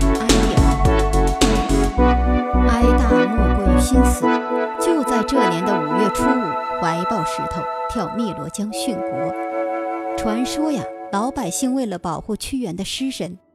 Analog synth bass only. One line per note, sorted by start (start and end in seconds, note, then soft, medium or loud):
0.00 0.12 F#1 loud
0.29 0.49 F#1 loud
0.57 0.87 F#1 loud
1.13 1.33 F#1 loud
1.41 1.61 F#1 loud
1.69 1.89 F#1 loud
1.97 2.37 B1 loud
2.54 2.73 B1 loud
2.82 3.11 B1 loud
3.38 3.57 B1 loud
3.66 3.85 B1 loud
3.93 4.13 B1 loud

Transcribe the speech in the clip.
《哀郢》。哀大莫过于心死，就在这年的五月初五，怀抱石头跳汨罗江殉国。传说呀，老百姓为了保护屈原的尸身，